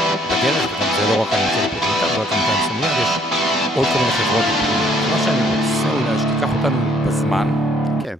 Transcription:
X:1
M:4/4
L:1/8
Q:1/4=119
K:Ddor
V:1 name="Overdriven electric guitar" clef=bass
[E,G,B,E] [E,G,B,E] z [E,G,B,E] z [E,G,B,E] z [E,G,B,E] | z [E,G,B,E] z [E,G,B,E] z [E,G,B,E] z [E,G,B,E] | [D,,A,,D,A,F]8- | [D,,A,,D,A,F]8 |]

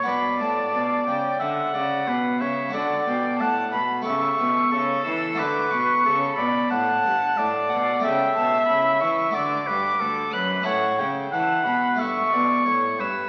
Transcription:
X:1
M:4/4
L:1/8
Q:1/4=90
K:D
V:1 name="Violin"
b a2 g f3 e | f g a b c'3 e' | d' c'2 b a3 f | [K:Amix] g a b c' d'3 f' |
f g a b c'3 e' |]
V:2 name="Oboe"
d4 e d B c | d2 f z e2 A2 | B2 A d f2 d2 | [K:Amix] e4 d B A B |
c z f2 e d c B |]
V:3 name="Harpsichord"
[DFB]8 | [DFA]4 [A,GA]4 | [A,FA]8 | [K:Amix] [A,EA]4 [A,FA]4 |
[CEA]4 [A,EA]4 |]
V:4 name="Harpsichord" clef=bass
B,, A,, B,, C, D, C, B,, C, | D, B,, A,, B,, C, B,, C, E, | D, B,, C, B,, A,, G,, A,, B,, | [K:Amix] C, B,, C, E, D, G,, D,, F,, |
A,, C, E, B,, G,, B,, A,, G,, |]
V:5 name="Cello" clef=bass
B,, A,, B,, C, D, C, B,, C, | D, B,, A,, B,, C, B,, C, E, | D, B,, C, B,, A,, G,, A,, B,, | [K:Amix] C, B,, C, E, D, G,, D,, F,, |
A,, C, E, B,, G,, B,, A,, G,, |]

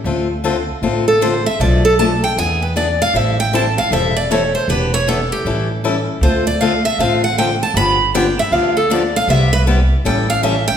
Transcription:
X:1
M:4/4
L:1/16
Q:"Swing" 1/4=156
K:Ddor
V:1 name="Steel-string acoustic guitar"
z8 z2 A2 c2 e2 | d2 A2 a2 g2 ^g2 B2 d2 f2 | e2 g2 a2 f2 e2 d2 _d2 c2 | B2 _d2 A2 G4 z6 |
c2 d2 f2 e2 f2 ^f2 g2 a2 | b4 g2 e2 f2 A2 d2 f2 | e2 B2 z4 g2 f2 e2 g2 |]
V:2 name="Steel-string acoustic guitar"
[D,A,CFA]2 z2 [D,A,CFA] z3 [D,A,CFA]2 z2 [D,A,CFA] z3 | [B,,F,A,DA]2 z2 [B,,F,A,DA] z3 [E,B,D^G]2 z2 [E,B,DG] z3 | [E,G,CEA]2 z2 [E,G,CEA] z3 [E,G,CEA]2 z2 [E,G,CEA] z3 | [E,B,DG]2 z2 [E,B,DG] z3 [E,G,^CEA]2 z2 [E,G,CEA] z3 |
[D,A,CFA]2 z2 [D,A,CFA] z3 [D,A,CFA]2 z2 [D,A,CFA] z3 | [D,F,B,DG]2 z2 [D,F,B,DG] z3 [D,F,B,DG]2 z2 [D,F,B,DG] z3 | [C,G,B,EG]2 z2 [C,G,B,EG] z3 [E,G,^CEA]2 z2 [E,G,CEA] z3 |]
V:3 name="Upright bass" clef=bass
D,,8 A,,,8 | B,,,8 E,,8 | A,,,8 E,,,8 | E,,,8 A,,,8 |
D,,8 A,,,8 | G,,,8 D,,8 | C,,8 A,,,8 |]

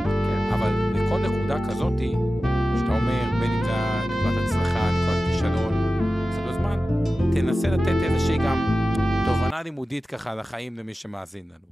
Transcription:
X:1
M:4/4
L:1/16
Q:"Swing 16ths" 1/4=101
K:F
V:1 name="Trumpet"
A6 A6 z4 | G3 A3 B2 c3 c3 A2- | A4 G2 G2 F6 z2 | z4 A4 G4 G4 |]
V:2 name="Nylon-string guitar"
[G,A]2 F2 A2 F2 B,2 G A F2 A2 | [C,F]2 B,2 F2 B,2 G,2 F2 B,2 F,2 | [F,E]2 C2 D E C2 A,4 C2 D E | F,2 A,2 E2 G2 E2 A,2 E2 G2 |]
V:3 name="Tonewheel organ"
[G,B,FA]16 | [G,B,CF]12- [G,B,CF]2 [F,CAe]2- | [F,CAe]16 | [F,A,CE_G=G]16 |]
V:4 name="Fingered electric bass" clef=bass
G,,,3 B,,, A,,,2 G,,,6 C,,2 B,,,2 | C,,3 D,, B,,,2 A,,,6 G,,,2 F,,,2 | F,,,3 E,,, E,,,2 G,,,6 F,,,2 A,,,2 | F,,,2 z F,,,3 E,,,4 A,,,2 G,,,2 F,,,2 |]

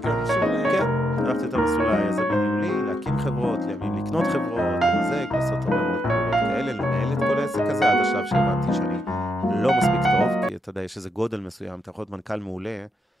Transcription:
X:1
M:4/4
L:1/8
Q:"Swing" 1/4=160
K:Bbm
V:1 name="Grand piano"
B d e d B3 z | B d e d c3 z | [K:Db] z6 d2 | e f3 e z _c2 |
d f3 d z d2 | e g3 f z3 | z3 g f g e d |]
V:2 name="Grand piano"
B,,,2 [A,B,CDE] z F,,,2 [A,B,CDE] z | E,,2 [G,DE] z A,,2 [A,CG] z | [K:Db] D,,2 [F,CDE] z A,,,2 [F,CDE] z | F,,2 [F,=A,DE] z C,,2 [F,A,DE] z |
B,,,2 [A,B,D] z F,,,2 [A,B,D] z | [A,,A,]2 [A,B,_CG] z [D,,F,]2 [F,CDE] z | G,,2 [G,B,F] z [D,,F,]2 [G,B,F] z |]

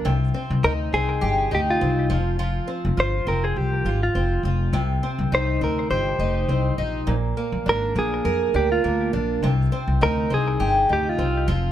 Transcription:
X:1
M:4/4
L:1/16
Q:"Swing 16ths" 1/4=102
K:Cm
V:1 name="Clean electric guitar"
z4 B2 A4 G F3 z2 | z4 c2 B A G3 F3 z2 | z4 c2 B2 c6 z2 | z4 B2 A4 G F3 z2 |
z4 B2 A4 G F3 z2 |]
V:2 name="Twelve-string acoustic guitar"
C,2 C2 E2 C2 G2 E2 C2 F,2 | F,2 C2 F2 C4 F2 C2 F2 | C,2 C2 E2 C2 G2 E2 C2 E2 | B,,2 B,2 D2 B,2 B2 D2 B,2 D2 |
C,2 C2 E2 C2 G2 E2 C2 F,2 |]
V:3 name="Upright bass" clef=bass
C,,2 z C,, D,,2 C,,2 G,,,2 D,,2 C,,2 F,,,2- | F,,,2 z F,,, G,,,2 F,,,2 C,,2 A,,,2 F,,,2 F,,,2 | C,,2 z C,, C,,2 D,,2 G,,,2 F,,,2 C,,2 B,,,2 | B,,,2 z B,,, A,,,2 B,,,2 F,,2 D,,2 D,,2 B,,,2 |
C,,2 z C,, D,,2 C,,2 G,,,2 D,,2 C,,2 F,,,2 |]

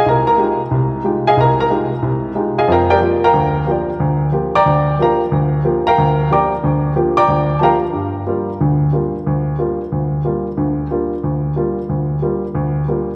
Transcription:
X:1
M:4/4
L:1/8
Q:"Swing" 1/4=182
K:Gphr
V:1 name="Grand piano"
[Bb] [Bb] z4 z [Aefa] | [Bb] [Bb] z4 z [Aefa] | [Bfg=ab] [GBdg] z [Bfgb]3 [GBdg] z | z3 [dgbd']3 [Bfgb] z |
z3 [Bfgb]3 [dgbd'] z | z3 [dgbd']3 [Bfg=ab] z | [K:Gm] z8 | z8 |
z8 | z8 |]
V:2 name="Grand piano"
C,,2 [A,EFG] z C,,2 [A,EFG] z | C,,2 [A,EFG] z C,,2 [A,EFG] z | [F,,F,]2 [F,B,FG] z [D,,D,]2 [F,B,FG] z | D,,2 [F,B,FG] z D,,2 [F,B,FG] z |
D,,2 [F,B,FG] z D,,2 [F,B,FG] z | [D,,D,]2 [F,B,FG] z D,,2 [F,B,FG] z | [K:Gm] G,,2 [G,B,F] z [D,,D,]2 [G,B,F] z | D,,2 [G,B,F] z D,,2 [G,B,F] z |
[D,,D,]2 [G,B,F] z D,,2 [G,B,F] z | D,,2 [G,B,F] z D,,2 [G,B,F] z |]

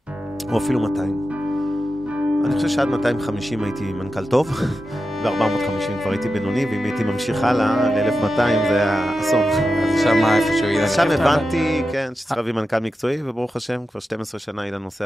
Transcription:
X:1
M:3/4
L:1/8
Q:1/4=75
K:G
V:1 name="Harp"
G,,, [B,DG]2 [B,DG]2 [B,DG] | G,,, [CEG]2 [CEG]2 [CEG] | G,,, [GB]2 [GB]2 [GB] | G,,, [Gc_e]2 [Gce]2 [Gce] |
G,,, [GBd]2 [GBd] E,, [GBe] |]
V:2 name="Cello"
z6 | z6 | D3 A, B,2 | C2 D2 _E2 |
E3 D C2 |]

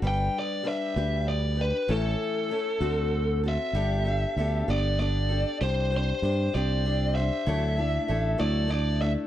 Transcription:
X:1
M:6/8
L:1/8
Q:3/8=65
K:D
V:1 name="Lead electric guitar"
g d e2 d B | A4- A e- | [K:G] e3 d d2 | c c2 d2 e- |
e3 d d e |]
V:2 name="Steel-string acoustic guitar"
[G,DGB]2 [G,DGB] [G,DGB]2 [DGB] | [A,,E,A,CEA]2 [A,CEA] [D,A,=CFA]2 [CFA] | [K:G] [G,B,DGA] [DGA] [B,DGA] [G,B,DGA] [B,DGA] [DGA] | [CDGc] [DGc] [CDGc] [CDGc] [CDGc] [DGc] |
[D,F,A,DEA] [A,DEA] [A,DEA] [D,F,A,DEA] [A,DEA] [A,DEA] |]
V:3 name="Fingered electric bass" clef=bass
G,,, z2 D,,3 | A,,, z2 D,,3 | [K:G] G,,,2 D,, G,,,3 | C,,2 G,, C,,3 |
D,,2 A,,, D,,3 |]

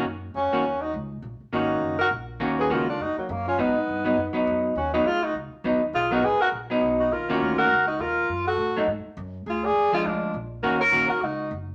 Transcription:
X:1
M:4/4
L:1/8
Q:"Swing" 1/4=204
K:Ebm
V:1 name="Alto saxophone"
z2 G3 G z2 | z2 G3 B z2 | z c B F G B, D F | E6 z2 |
G G A G z4 | A B c B z3 G | B3 B2 G B2 | z =A3 z4 |
A =d2 A F2 z2 | B d2 B G2 z2 |]
V:2 name="Tenor saxophone"
z2 D3 E z2 | z2 E3 G z2 | z A F =D E G, B, _D | C6 z2 |
D E F E z4 | F G A G z3 E | F3 G2 E F2- | F G3 z4 |
F A2 F =D2 z2 | G B2 G E2 z2 |]
V:3 name="Hollow-body jazz guitar"
z3 [E,B,DG] z4 | z2 [E,B,DG]3 z3 | [E,B,DG]2 [E,B,DG] z4 z | [G,CE] z2 [G,CE] z [G,CE]3 |
z [G,CE] z4 [G,CE] z | z [G,CE] z3 [G,CE]3 | z [E,B,DG]3 z4 | z3 [G,=A,E] z4 |
z3 [F,A,=D]3 z2 | [E,B,DG] z [E,B,DG] z4 z |]
V:4 name="Upright bass" clef=bass
G,,2 F,, z E,,2 D,,2 | B,,, z A,,,2 G,,,2 B,,,2 | E,,2 D,,2 F,, z G,,2 | A,,2 =G,,2 _G,, z F,,2 |
E,,2 =D,,2 _D,, z E,,2 | C,,2 A,,, z B,,,2 C,,2 | E,,2 =D,,2 _D,,2 E,,2 | G,,2 =A,,2 _A,, z G,,2 |
=D,,2 z2 D,,2 B,,,2 | E,,2 B,,, z D,,2 G,,,2 |]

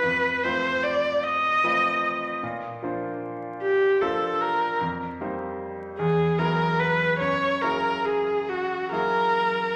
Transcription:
X:1
M:6/8
L:1/8
Q:3/8=50
K:F
V:1 name="Viola"
_c =c d _e3 | z3 G A B | z3 ^G B =B | _d B _A _G B2 |]
V:2 name="Grand piano"
F,, [F,A,C=B]3 [F,A,CB]2 | B,, [F,B,Dc]3 [F,B,Dc]2 | F,, [G,B,_Ec]2 =E,, [^F,=B,=E^G]2 | _G,, [_G,B,_F_A]3 [G,B,FA]2 |]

